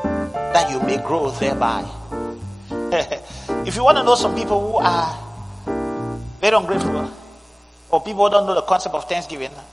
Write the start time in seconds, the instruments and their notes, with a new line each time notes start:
Already playing: grand piano C5 D5 A5
0.04 upright bass E2, grand piano G3 A3 C4 D4
0.34 upright bass D2, grand piano A4 D5 F5
0.51 grand piano D5
0.62 upright bass C2, grand piano G5
0.80 grand piano G3 A3 C4 D4 A4 D5 F5
0.93 upright bass A1
1.22 upright bass A#1
1.41 grand piano G3 A3 C4 D4
1.52 upright bass C2
1.81 upright bass A1
2.11 upright bass G1, grand piano A#3 D4 F4 A4
2.41 upright bass G2
2.70 upright bass E2, grand piano A#3 D4 F4 A#4
3.00 upright bass D2
3.18 muted upright bass stroke
3.30 upright bass C2
3.48 grand piano A#3 D4 E4 G4
3.59 upright bass A#1
3.89 upright bass C2, grand piano A#3 D4 E4 G4
4.18 upright bass F1, grand piano A#3 D4 E4 G4
4.48 upright bass G1
4.78 upright bass A#1, grand piano A#3 D4 F4 A4
5.07 upright bass A1
5.37 upright bass G1
5.66 upright bass C2, grand piano A#3 D4 E4 G4
5.96 upright bass A#1
6.25 upright bass D2
6.55 upright bass E2
6.73 grand piano F2 A3 C4 D4 G4
6.84 upright bass F1, grand piano A3 C4 D4 G4